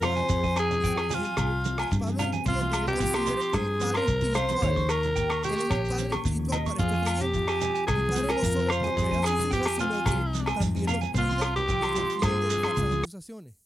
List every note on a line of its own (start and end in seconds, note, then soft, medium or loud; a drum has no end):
0.00 0.21 F2 medium
0.00 0.29 F2 medium
0.00 0.27 C3 medium
0.00 0.84 F3 medium
0.00 1.66 G#3 medium
0.00 1.92 F4 medium
0.00 0.57 C5 medium
0.00 0.12 F5 medium
0.00 cross-stick medium
0.00 closed hi-hat soft
0.00 low conga medium
0.00 low agogo medium
0.00 shekere medium
0.05 0.30 C4 soft
0.16 0.25 G#5 medium
0.16 closed hi-hat soft
0.16 high conga medium
0.16 shekere soft
0.29 1.20 F2 loud
0.29 2.47 F2 medium
0.29 0.85 C4 medium
0.29 0.39 G#4 medium
0.29 kick medium
0.29 closed hi-hat soft
0.29 shekere medium
0.44 0.53 G#5 medium
0.44 kick medium
0.44 high conga medium
0.44 shekere soft
0.56 1.16 G#4 loud
0.56 0.66 G#5 medium
0.56 cross-stick medium
0.56 closed hi-hat soft
0.56 low agogo medium
0.56 shekere medium
0.71 closed hi-hat soft
0.71 low conga medium
0.71 shekere soft
0.84 2.44 F3 medium
0.84 1.12 C4 medium
0.84 0.93 G5 medium
0.84 kick medium
0.84 closed hi-hat soft
0.84 shekere medium
0.97 1.06 G#5 medium
0.97 cross-stick medium
0.97 low agogo medium
0.97 shekere soft
1.10 2.20 C4 medium
1.10 1.20 G#5 medium
1.10 closed hi-hat soft
1.10 low conga medium
1.10 shekere medium
1.14 1.94 F4 medium
1.24 1.34 G#5 medium
1.24 closed hi-hat soft
1.24 shekere soft
1.37 1.83 C2 medium
1.37 1.47 G#4 medium
1.37 kick medium
1.37 cross-stick medium
1.37 closed hi-hat medium
1.37 low agogo medium
1.37 shekere medium
1.64 2.43 C3 medium
1.64 closed hi-hat soft
1.64 high conga medium
1.64 shekere medium
1.78 1.88 G#5 medium
1.78 cross-stick medium
1.78 closed hi-hat soft
1.78 low agogo medium
1.78 shekere soft
1.91 2.37 G2 medium
1.91 2.44 G#4 medium
1.91 kick medium
1.91 closed hi-hat soft
1.91 shekere medium
2.07 high conga medium
2.07 shekere soft
2.18 2.47 C4 soft
2.18 2.29 F5 medium
2.18 closed hi-hat medium
2.18 low conga medium
2.18 low agogo medium
2.18 shekere medium
2.32 2.42 G#5 medium
2.32 closed hi-hat medium
2.32 high conga medium
2.32 shekere soft
2.46 3.36 C2 medium
2.46 3.01 C3 medium
2.46 3.82 C4 medium
2.46 2.86 F4 medium
2.46 2.55 C5 medium
2.46 kick medium
2.46 closed hi-hat medium
2.46 shekere medium
2.60 2.69 C6 medium
2.60 high conga medium
2.60 shekere soft
2.73 2.82 C6 medium
2.73 cross-stick medium
2.73 closed hi-hat medium
2.73 low agogo medium
2.73 shekere medium
2.87 3.56 G4 loud
2.87 closed hi-hat medium
2.87 low conga medium
2.87 shekere soft
2.99 4.61 F3 medium
2.99 3.27 F4 medium
2.99 3.09 G5 medium
2.99 kick medium
2.99 closed hi-hat medium
2.99 shekere medium
3.14 3.23 C6 medium
3.14 cross-stick medium
3.14 low agogo medium
3.14 shekere soft
3.26 4.64 F4 medium
3.26 3.36 C6 medium
3.26 closed hi-hat soft
3.26 low conga medium
3.26 shekere medium
3.40 3.50 C6 medium
3.40 closed hi-hat medium
3.40 shekere soft
3.53 4.00 G2 medium
3.53 3.96 G#4 medium
3.53 3.63 C5 medium
3.53 kick medium
3.53 cross-stick medium
3.53 closed hi-hat medium
3.53 low agogo medium
3.53 shekere medium
3.80 4.60 G2 medium
3.80 4.61 C4 medium
3.80 closed hi-hat medium
3.80 high conga medium
3.80 shekere medium
3.94 4.34 A#4 loud
3.94 4.03 C6 medium
3.94 cross-stick medium
3.94 closed hi-hat soft
3.94 low agogo medium
3.94 shekere soft
4.07 4.54 C2 medium
4.07 4.36 C3 medium
4.07 kick medium
4.07 closed hi-hat soft
4.07 shekere medium
4.21 high conga medium
4.21 shekere soft
4.34 4.63 C#3 medium
4.34 4.92 C5 loud
4.34 4.45 F5 medium
4.34 cross-stick medium
4.34 closed hi-hat medium
4.34 low conga medium
4.34 low agogo medium
4.34 shekere medium
4.49 4.58 C6 loud
4.49 closed hi-hat soft
4.49 high conga medium
4.49 shekere soft
4.62 5.53 D#2 medium
4.62 6.80 D#3 medium
4.62 5.18 G4 medium
4.62 4.72 C#5 medium
4.62 kick medium
4.62 closed hi-hat soft
4.62 shekere medium
4.76 4.86 C#6 medium
4.76 kick medium
4.76 high conga medium
4.76 shekere soft
4.89 5.44 A#4 loud
4.89 4.99 C#6 medium
4.89 cross-stick medium
4.89 closed hi-hat soft
4.89 low agogo medium
4.89 shekere medium
5.03 closed hi-hat soft
5.03 low conga medium
5.03 shekere soft
5.16 6.77 A#3 medium
5.16 6.27 G4 medium
5.16 5.26 G5 medium
5.16 kick medium
5.16 closed hi-hat soft
5.16 shekere medium
5.30 5.39 C#6 medium
5.30 cross-stick medium
5.30 low agogo medium
5.30 shekere soft
5.43 5.98 C#4 medium
5.43 6.22 G4 medium
5.43 5.53 C#6 medium
5.43 closed hi-hat soft
5.43 low conga medium
5.43 shekere medium
5.57 5.66 C#6 medium
5.57 closed hi-hat soft
5.57 shekere soft
5.70 6.16 A#1 medium
5.70 5.80 C#5 medium
5.70 kick medium
5.70 cross-stick medium
5.70 closed hi-hat soft
5.70 low agogo medium
5.70 shekere medium
5.85 shekere soft
5.98 6.80 A#2 medium
5.98 6.77 C#4 medium
5.98 closed hi-hat soft
5.98 high conga medium
5.98 shekere medium
6.12 6.21 C#6 medium
6.12 cross-stick medium
6.12 closed hi-hat soft
6.12 low agogo medium
6.12 shekere soft
6.25 6.71 D#2 loud
6.25 6.54 G4 medium
6.25 kick medium
6.25 closed hi-hat soft
6.25 shekere medium
6.40 high conga medium
6.52 6.83 G4 soft
6.52 6.62 D#5 medium
6.52 closed hi-hat soft
6.52 low conga medium
6.52 low agogo medium
6.52 shekere medium
6.66 6.75 C#6 medium
6.66 closed hi-hat soft
6.66 high conga medium
6.66 shekere soft
6.79 7.70 F2 medium
6.79 8.96 F2 medium
6.79 7.62 C4 medium
6.79 7.23 F4 medium
6.79 6.90 G#4 medium
6.79 kick medium
6.79 closed hi-hat soft
6.79 shekere medium
6.93 7.02 G#5 medium
6.93 high conga medium
6.93 shekere soft
7.06 7.17 G#5 medium
7.06 cross-stick medium
7.06 closed hi-hat soft
7.06 low agogo medium
7.06 shekere medium
7.21 7.86 G4 medium
7.21 closed hi-hat medium
7.21 low conga medium
7.21 shekere soft
7.34 9.52 F3 medium
7.34 8.44 F4 medium
7.34 kick medium
7.34 closed hi-hat soft
7.34 shekere medium
7.48 7.57 G#5 medium
7.48 cross-stick medium
7.48 low agogo medium
7.48 shekere soft
7.61 8.72 C4 soft
7.61 7.71 G#5 medium
7.61 closed hi-hat soft
7.61 low conga medium
7.61 shekere medium
7.74 7.84 G#5 medium
7.74 closed hi-hat soft
7.74 shekere soft
7.87 8.34 C2 medium
7.87 8.32 G#4 medium
7.87 7.97 G#4 medium
7.87 kick medium
7.87 cross-stick medium
7.87 closed hi-hat medium
7.87 low agogo medium
7.87 shekere medium
8.15 8.94 C3 medium
8.15 10.33 G#3 medium
8.15 closed hi-hat medium
8.15 high conga medium
8.15 shekere medium
8.29 8.72 A#4 medium
8.29 8.38 G#5 medium
8.29 cross-stick medium
8.29 closed hi-hat medium
8.29 low agogo medium
8.29 shekere soft
8.43 8.88 F2 medium
8.43 11.15 F4 medium
8.43 kick medium
8.43 closed hi-hat medium
8.43 shekere medium
8.58 high conga medium
8.58 shekere soft
8.69 9.24 C5 loud
8.69 8.79 F5 medium
8.69 cross-stick medium
8.69 closed hi-hat medium
8.69 low agogo medium
8.69 shekere medium
8.84 8.93 G#5 loud
8.84 closed hi-hat soft
8.84 high conga medium
8.97 9.87 F2 medium
8.97 10.60 F2 medium
8.97 9.53 C4 medium
8.97 9.06 G#4 medium
8.97 kick medium
8.97 closed hi-hat soft
8.97 shekere medium
9.11 9.20 G#5 medium
9.11 kick medium
9.11 high conga medium
9.11 shekere soft
9.23 9.51 G#4 medium
9.23 9.34 G#5 medium
9.23 cross-stick medium
9.23 closed hi-hat medium
9.23 low agogo medium
9.23 shekere medium
9.39 closed hi-hat medium
9.39 low conga medium
9.39 shekere soft
9.51 11.12 F3 medium
9.51 9.80 C4 medium
9.51 9.77 G4 medium
9.51 9.61 G5 medium
9.51 kick medium
9.51 closed hi-hat soft
9.51 shekere medium
9.66 9.75 G#5 medium
9.66 cross-stick medium
9.66 low agogo medium
9.66 shekere soft
9.79 11.15 C4 medium
9.79 10.57 F4 medium
9.79 9.88 G#5 medium
9.79 closed hi-hat soft
9.79 low conga medium
9.79 shekere medium
9.93 10.02 G#5 medium
9.93 closed hi-hat soft
9.93 shekere soft
10.06 10.51 C2 medium
10.06 10.16 G#4 medium
10.06 kick medium
10.06 cross-stick medium
10.06 closed hi-hat soft
10.06 low agogo medium
10.06 shekere loud
10.33 10.87 C3 medium
10.33 11.15 G#3 medium
10.33 closed hi-hat soft
10.33 high conga medium
10.33 shekere medium
10.46 10.56 G#5 medium
10.46 cross-stick medium
10.46 closed hi-hat soft
10.46 low agogo medium
10.46 shekere soft
10.60 11.05 F2 medium
10.60 10.88 G#2 medium
10.60 kick medium
10.60 closed hi-hat soft
10.60 shekere loud
10.76 high conga medium
10.76 shekere soft
10.87 11.15 A#2 soft
10.87 10.97 F5 medium
10.87 closed hi-hat soft
10.87 low conga medium
10.87 low agogo medium
10.87 shekere medium
11.01 11.10 G#5 medium
11.01 closed hi-hat soft
11.01 high conga medium
11.01 shekere soft
11.14 12.05 C2 loud
11.14 12.50 C4 medium
11.14 11.55 F4 medium
11.14 11.24 C5 medium
11.14 muted steel-string acoustic guitar stroke medium
11.14 kick medium
11.14 closed hi-hat soft
11.14 shekere medium
11.29 11.38 C6 medium
11.29 high conga medium
11.29 shekere soft
11.41 11.52 C6 medium
11.41 cross-stick medium
11.41 closed hi-hat soft
11.41 low agogo medium
11.41 shekere medium
11.56 12.19 G4 loud
11.56 closed hi-hat soft
11.56 low conga medium
11.56 shekere soft
11.68 13.06 F3 medium
11.68 11.95 F4 medium
11.68 11.78 G5 medium
11.68 kick medium
11.68 closed hi-hat medium
11.68 shekere medium
11.82 11.92 C6 medium
11.82 cross-stick medium
11.82 low agogo medium
11.82 shekere soft
11.95 12.77 F4 medium
11.95 12.06 C6 medium
11.95 closed hi-hat soft
11.95 low conga medium
11.95 shekere medium
12.10 12.20 C6 medium
12.10 closed hi-hat soft
12.10 shekere soft
12.22 12.68 G2 medium
12.22 13.02 G#4 loud
12.22 12.33 C5 medium
12.22 kick loud
12.22 cross-stick medium
12.22 closed hi-hat medium
12.22 low agogo medium
12.22 shekere loud
12.49 13.06 G2 medium
12.49 13.06 C4 medium
12.49 closed hi-hat medium
12.49 shekere medium
12.63 12.73 C6 medium
12.63 cross-stick medium
12.63 closed hi-hat soft
12.63 low agogo medium
12.76 13.06 C#2 medium
12.76 13.05 F4 medium
12.76 kick medium
12.76 closed hi-hat medium
12.76 shekere medium
12.91 high conga medium
12.91 shekere soft